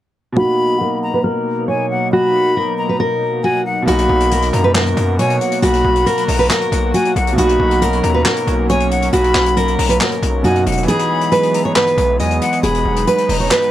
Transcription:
0.32 grand piano B2 A#3
0.37 analog synth pad B2 F#3 A#3 D#4, grand piano D#4, steel-string acoustic guitar F#4, flute B5
0.43 grand piano F#4
0.81 steel-string acoustic guitar A#4
1.03 flute A#5
1.14 steel-string acoustic guitar B4
1.24 steel-string acoustic guitar A#4
1.68 steel-string acoustic guitar C#5, flute G#5
1.90 flute F#5
2.12 steel-string acoustic guitar F#4, flute B5
2.57 steel-string acoustic guitar A#4
2.78 flute A#5
2.89 steel-string acoustic guitar B4
3.00 steel-string acoustic guitar A#4
3.44 steel-string acoustic guitar F#4, flute G#5
3.66 flute F#5
3.82 grand piano B2 A#3
3.87 808-style bass B1, analog synth pad B2 F#3 A#3 F#4, grand piano D#4, steel-string acoustic guitar F#4, flute B5, closed hi-hat
3.92 grand piano F#4
3.98 closed hi-hat
4.09 808-style bass B1
4.20 closed hi-hat
4.31 steel-string acoustic guitar A#4, closed hi-hat
4.42 closed hi-hat
4.53 808-style bass F#2, flute A#5, closed hi-hat
4.64 steel-string acoustic guitar B4
4.75 steel-string acoustic guitar A#4, snare, clap
4.86 closed hi-hat
4.97 808-style bass F#2, closed hi-hat
5.19 808-style bass B2, steel-string acoustic guitar C#5, flute G#5, closed hi-hat
5.30 closed hi-hat
5.41 flute F#5, closed hi-hat
5.52 closed hi-hat
5.62 808-style bass B1, steel-string acoustic guitar F#4, flute B5, closed hi-hat
5.74 closed hi-hat
5.84 808-style bass B1
5.95 closed hi-hat
6.06 steel-string acoustic guitar A#4, closed hi-hat
6.17 closed hi-hat
6.28 808-style bass B1, flute A#5, open hi-hat
6.39 steel-string acoustic guitar B4
6.50 steel-string acoustic guitar A#4, snare, clap, hi-hat pedal
6.61 closed hi-hat
6.72 808-style bass B1, closed hi-hat
6.94 steel-string acoustic guitar F#4, flute G#5, closed hi-hat
7.05 closed hi-hat
7.16 808-style bass B1, flute F#5, closed hi-hat
7.27 closed hi-hat
7.33 grand piano B2 A#3
7.38 808-style bass B1, analog synth pad C#4, grand piano D#4, steel-string acoustic guitar F#4, flute B5, closed hi-hat
7.43 grand piano F#4
7.49 closed hi-hat
7.60 808-style bass B1
7.71 closed hi-hat
7.82 steel-string acoustic guitar A#4, closed hi-hat
7.93 closed hi-hat
8.03 808-style bass D#2, flute A#5, closed hi-hat
8.14 steel-string acoustic guitar B4
8.25 steel-string acoustic guitar A#4, snare, clap
8.36 closed hi-hat
8.47 808-style bass B1, closed hi-hat
8.69 steel-string acoustic guitar C#5, flute G#5, closed hi-hat
8.80 closed hi-hat
8.91 flute F#5, closed hi-hat
9.02 closed hi-hat
9.13 808-style bass B1, steel-string acoustic guitar F#4, flute B5, closed hi-hat
9.24 closed hi-hat
9.35 808-style bass B1, snare, clap
9.46 closed hi-hat
9.57 steel-string acoustic guitar A#4, closed hi-hat
9.68 closed hi-hat
9.79 808-style bass B1, flute A#5, closed hi-hat, open hi-hat
9.89 steel-string acoustic guitar B4, closed hi-hat
10.01 steel-string acoustic guitar A#4, snare, clap
10.12 closed hi-hat
10.22 808-style bass B1, closed hi-hat
10.42 808-style bass F#2, grand piano B2 A#3 D#4, steel-string acoustic guitar F#4, flute G#5, closed hi-hat
10.47 grand piano F#4
10.55 closed hi-hat
10.66 808-style bass E1, flute F#5, closed hi-hat
10.72 closed hi-hat
10.77 closed hi-hat
10.83 grand piano E3 B3, closed hi-hat
10.88 analog synth pad E3 G#3 B3, grand piano D#4, steel-string acoustic guitar G#4, flute B5, closed hi-hat
10.93 grand piano G#4
10.99 closed hi-hat
11.21 closed hi-hat
11.32 steel-string acoustic guitar B4, closed hi-hat
11.43 closed hi-hat
11.54 flute A#5, closed hi-hat
11.65 steel-string acoustic guitar C#5
11.76 steel-string acoustic guitar B4, snare, clap
11.87 closed hi-hat
11.98 808-style bass B1, closed hi-hat
12.19 808-style bass E2, steel-string acoustic guitar D#5, flute G#5, closed hi-hat
12.30 closed hi-hat
12.41 flute F#5, closed hi-hat
12.52 closed hi-hat
12.63 808-style bass E1, analog synth pad D#4, steel-string acoustic guitar G#4, flute B5, closed hi-hat
12.74 closed hi-hat
12.85 808-style bass E1
12.96 closed hi-hat
13.07 steel-string acoustic guitar B4, closed hi-hat
13.18 closed hi-hat
13.29 808-style bass E1, flute A#5, open hi-hat
13.40 steel-string acoustic guitar C#5
13.51 steel-string acoustic guitar B4, snare, clap, hi-hat pedal
13.62 closed hi-hat

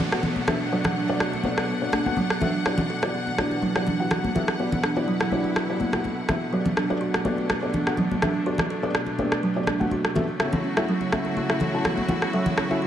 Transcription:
Already playing: string section B2 F#3 A3 D4 F#5, downlifter
0.00 kalimba A4, muted conga, low conga
0.12 felt piano B3 D4 F#4 A4 F#5, cross-stick
0.23 kalimba B3, muted conga, low conga
0.36 high conga
0.48 felt piano B3 D4 F#4 A4 E5, kalimba D4, cross-stick, muted conga, low conga
0.72 kalimba F#3, felt piano B3 D4 F#4 A4 D5
0.84 cross-stick, muted conga, low conga
0.96 kalimba D4
1.08 felt piano B3 D4 F#4 A4 D5, muted conga
1.20 kalimba F#4, cross-stick
1.33 muted conga
1.43 felt piano B3 D4 F#4 A4 D5, kalimba A4, high conga
1.58 cross-stick, muted conga
1.69 kalimba B3
1.82 felt piano B3 D4 F#4 A4 D5
1.93 kalimba D4, cross-stick, muted conga, high conga
2.06 felt piano B3 D4 F#4 A4 F#5, high conga
2.17 kalimba F#3, muted conga, high conga
2.30 cross-stick
2.41 felt piano B3 D4 F#4 A4 E5, kalimba D4, muted conga, high conga, low conga
2.66 string section B2 E3, felt piano B3 E4 F#4 G4 D5, kalimba F#4, cross-stick
2.78 muted conga, low conga
2.90 kalimba A4
3.02 felt piano B3 E4 F#4 G4 D5, cross-stick, muted conga
3.14 kalimba B3
3.27 muted conga
3.38 felt piano B3 E4 F#4 G4 D5, kalimba D4, cross-stick, high conga
3.51 muted conga
3.62 kalimba F#3, high conga
3.76 felt piano B3 E4 F#4 G4 D5, cross-stick
3.87 kalimba D4, muted conga, low conga
4.00 felt piano B3 E4 F#4 G4 F#5
4.11 kalimba F#4, cross-stick, muted conga, low conga
4.24 high conga
4.35 felt piano B3 E4 F#4 G4 E5, kalimba A4, muted conga, low conga
4.48 cross-stick
4.59 kalimba B3, felt piano B3 E4 F#4 G4 D5, string section E4
4.72 muted conga, low conga
4.84 kalimba D4, cross-stick
4.96 felt piano B3 E4 F#4 G4 D5, muted conga
5.08 kalimba F#3
5.20 cross-stick, muted conga
5.32 felt piano B3 E4 F#4 G4 D5, kalimba D4, high conga
5.44 muted conga
5.56 kalimba F#4, cross-stick
5.69 felt piano B3 E4 F#4 G4 D5
5.80 kalimba B3, muted conga, high conga
5.93 felt piano B3 E4 F#4 G4 F#5, cross-stick, high conga
6.04 kalimba A4, muted conga, high conga
6.29 kalimba B3, felt piano B3 E4 F#4 G4 E5, cross-stick, muted conga, high conga, low conga
6.53 kalimba F#3, string section A3 D4, felt piano B3 F#4 G4 A4 D5
6.65 muted conga, low conga
6.77 kalimba D4, cross-stick
6.90 felt piano B3 F#4 G4 A4 D5, muted conga
7.01 kalimba F#4
7.14 cross-stick, muted conga
7.25 felt piano B3 F#4 G4 A4 D5, kalimba A4, high conga
7.38 muted conga
7.49 kalimba B3, cross-stick, high conga
7.62 felt piano B3 F#4 G4 A4 D5
7.74 kalimba D4, muted conga, low conga
7.87 felt piano B3 F#4 G4 A4 F#5, cross-stick
7.97 kalimba F#3, muted conga, low conga
8.11 high conga
8.22 felt piano B3 F#4 G4 A4 E5, kalimba D4, cross-stick, muted conga, low conga
8.46 felt piano B3 F#4 G4 A4 D5, kalimba F#4
8.58 cross-stick, muted conga, low conga
8.70 kalimba A4
8.83 felt piano B3 F#4 G4 A4 D5, muted conga
8.95 kalimba B3, cross-stick
9.06 muted conga
9.19 felt piano B3 F#4 G4 A4 D5, kalimba D4, high conga
9.32 cross-stick, muted conga
9.43 kalimba F#3
9.56 felt piano B3 F#4 G4 A4 D5
9.67 kalimba D4, cross-stick, muted conga, high conga
9.80 felt piano B3 F#4 G4 A4 F#5, high conga
9.91 kalimba F#4, muted conga, high conga
10.05 cross-stick
10.15 felt piano B3 F#4 G4 A4 E5, kalimba A4, muted conga, high conga, low conga
10.40 string section C#3 F#3 E4 F#4, kalimba B3, felt piano C#4 E4 F#4 A4 E5, cross-stick
10.52 muted conga, low conga
10.64 kalimba C#4
10.77 felt piano C#4 E4 F#4 A4 E5, cross-stick, muted conga
10.89 kalimba F#3
11.01 muted conga
11.12 kalimba C#4, felt piano C#4 E4 F#4 A4 E5, cross-stick, high conga
11.25 muted conga
11.37 kalimba F#4, high conga
11.50 felt piano C#4 E4 F#4 A4 E5, cross-stick
11.60 kalimba A4, muted conga, low conga
11.74 felt piano C#4 E4 F#4 A4 A5
11.85 kalimba B3, cross-stick, muted conga, low conga
11.98 high conga
12.09 kalimba C#4, felt piano C#4 E4 F#4 A4 F#5, muted conga, low conga
12.22 cross-stick
12.33 kalimba F#3, felt piano C#4 E4 F#4 A4 E5
12.46 muted conga, low conga
12.57 kalimba C#4, cross-stick, high conga
12.70 felt piano C#4 E4 F#4 A4 E5, muted conga
12.82 kalimba F#4

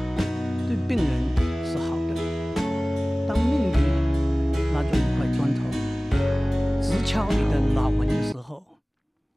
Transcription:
Already playing: upright bass B1, steel-string acoustic guitar F#3 B3 D#4 F#4
0.16 upright bass F#2, steel-string acoustic guitar B2 F#3 B3 D#4 F#4, snare, ride
0.58 ride
0.96 upright bass B1, steel-string acoustic guitar B3 D#4 F#4, ride
1.36 upright bass E2, steel-string acoustic guitar E3 B3 E4 G#4, kick, ride
1.76 ride
2.16 steel-string acoustic guitar E3 B3 E4 G#4, ride
2.56 upright bass F#2, steel-string acoustic guitar F#2 C#3 F#3 A3 C#4 A4, snare, ride
2.96 ride
3.33 upright bass D#2, steel-string acoustic guitar F#3 A3 C#4 A4, ride
3.73 upright bass C#2, steel-string acoustic guitar C#3 E3 C#4 E4 G#4, kick, ride
4.14 ride
4.53 steel-string acoustic guitar E3 C#4 E4 G#4, ride
4.93 upright bass B1, steel-string acoustic guitar B2 F#3 B3 D#4 F#4, snare, ride
5.33 ride
5.71 upright bass G#1, steel-string acoustic guitar B3 D#4 F#4, ride
6.11 upright bass F#1, steel-string acoustic guitar F#2 C#3 F#3 A3 C#4 F#4, kick, ride
6.51 ride
6.90 steel-string acoustic guitar F#3 A3 C#4 F#4, ride
7.29 upright bass G#1, steel-string acoustic guitar G#2 D#3 G#3 B3 D#4 G#4, snare, ride
7.70 ride
8.08 upright bass A1, steel-string acoustic guitar G#3 B3 D#4 G#4, ride

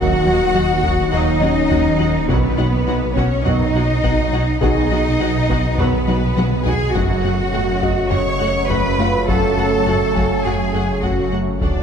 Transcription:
Already playing: sub bass D#1, analog synth bass D#2, double bass section D#2, synth arpeggio sound D#3, trombone section D#3 F#3, ambient pad F#3 A#3 F#4 D#5, french horn section A#3 F#4, felt piano D#4 D#5, cello section F#4, violin section F#5
0.25 analog synth bass D#2, synth arpeggio sound F#3, viola section F#3 F#4, violin section F#5
0.54 analog synth bass D#2, double bass section D#2, synth arpeggio sound F#3, viola section F#3 F#4, violin section F#5
0.83 analog synth bass D#2, synth arpeggio sound D#3, viola section F#3 F#4, violin section F#5, taiko
1.12 analog synth bass D#2, double bass section D#2, trombone section D#3 F#3, viola section F#3 F#4, french horn section A#3 F#4, cello section D#4, violin section D#5 F#5, taiko low-mid
1.41 analog synth bass D#2, synth arpeggio sound F#3, viola section F#3 F#4, felt piano C#4 C#5, violin section F#5
1.70 double bass section D#2, analog synth bass D#2, synth arpeggio sound D#3, viola section F#3 F#4, violin section F#5, taiko
1.99 analog synth bass D#2, viola section F#3 F#4, synth arpeggio sound F#3, violin section F#5
2.28 double bass section B1, sub bass B1, analog synth bass B2, trombone section D#3 F#3, viola section F#3 F#4, ambient pad F#3 B3 F#4 D#5, french horn section B3 F#4, cello section B3, synth arpeggio sound B3, violin section B4 F#5, taiko
2.57 analog synth bass B2, viola section F#3 F#4, synth arpeggio sound D#4, violin section F#5
2.87 double bass section B1, analog synth bass B2, viola section F#3 F#4, synth arpeggio sound D#4, violin section F#5
3.16 analog synth bass B2, viola section F#3 F#4, synth arpeggio sound B3, cello section C#4, violin section C#5 F#5, taiko
3.45 double bass section B1, analog synth bass B2, trombone section D#3 F#3, viola section F#3 F#4, french horn section B3 F#4, cello section D#4, violin section D#5 F#5, taiko low-mid
3.75 analog synth bass B2, viola section F#3 F#4, synth arpeggio sound D#4, violin section F#5
4.03 double bass section B1, analog synth bass B2, viola section F#3 F#4, synth arpeggio sound B3, violin section F#5, taiko
4.33 analog synth bass B2, viola section F#3 F#4, synth arpeggio sound D#4, violin section F#5
4.61 double bass section B1, analog synth bass B2, trombone section D#3 F#3, viola section F#3 F#4, french horn section B3 F#4, synth arpeggio sound B3, cello section D#4, felt piano G#4, violin section D#5 F#5, taiko
4.91 analog synth bass B2, viola section F#3 F#4, synth arpeggio sound D#4, violin section F#5
5.19 double bass section B1, analog synth bass B2, viola section F#3 F#4, synth arpeggio sound D#4, violin section F#5
5.49 analog synth bass B2, viola section F#3 F#4, synth arpeggio sound B3, violin section F#5, taiko
5.77 double bass section B1, analog synth bass B2, trombone section D#3 F#3, viola section F#3 F#4, french horn section B3 F#4, cello section B3, violin section B4 F#5, taiko low-mid
6.07 analog synth bass B2, viola section F#3 F#4, synth arpeggio sound D#4, violin section F#5, taiko high
6.37 double bass section B1, analog synth bass B2, viola section F#3 F#4, synth arpeggio sound B3, violin section F#5, taiko high
6.65 analog synth bass B2, viola section F#3 F#4, synth arpeggio sound D#4, cello section G#4, violin section F#5 G#5, taiko low
6.93 sub bass F#1, double bass section F#2, analog synth bass F#2, trombone section C#3 F#3, french horn section F#3 A3, ambient pad F#3 A3 C#4 C#5, synth arpeggio sound F#3, viola section A3 F#4, cello section F#4, violin section F#5, taiko
7.24 analog synth bass F#2, viola section A3 F#4, synth arpeggio sound A3, violin section F#5
7.53 double bass section F#2, analog synth bass F#2, viola section A3 F#4, synth arpeggio sound A3, violin section F#5
7.82 analog synth bass F#2, synth arpeggio sound F#3, viola section A3 F#4, felt piano D#5, violin section F#5, taiko
8.11 analog synth bass F#2, double bass section F#2, viola section A3 F#4, cello section C#5, violin section F#5 C#6, taiko low-mid
8.41 analog synth bass F#2, synth arpeggio sound A3, viola section A3 F#4, violin section F#5
8.69 double bass section F#2, analog synth bass F#2, synth arpeggio sound F#3, viola section A3 F#4, cello section B4, violin section F#5 B5, taiko
8.98 analog synth bass F#2, viola section A3 F#4, synth arpeggio sound A3, felt piano F4 F5, violin section F#5
9.28 analog synth bass F#2, double bass section F#2, synth arpeggio sound F#3, viola section A3 F#4, cello section A4, violin section F#5 A5, taiko
9.57 analog synth bass F#2, viola section A3 F#4, synth arpeggio sound A3, violin section F#5
9.86 analog synth bass F#2, double bass section F#2, viola section A3 F#4, synth arpeggio sound A3, violin section F#5
10.15 analog synth bass F#2, synth arpeggio sound F#3, viola section A3 F#4, violin section F#5, felt piano G#5, taiko
10.44 double bass section F#2, analog synth bass F#2, viola section A3 F#4, cello section G#4, violin section F#5 G#5
10.74 analog synth bass F#2, viola section A3 F#4, synth arpeggio sound A3, violin section F#5
11.03 double bass section F#2, analog synth bass F#2, synth arpeggio sound F#3, viola section A3 F#4, cello section F#4, violin section F#5, taiko
11.32 analog synth bass F#2, viola section A3 F#4, synth arpeggio sound A3, violin section F#5
11.61 sub bass D1, double bass section D2, analog synth bass D2, synth arpeggio sound D3, trombone section D3 F#3, viola section A3 F#4, french horn section A3 F#4, cello section D4, violin section D5 F#5, taiko

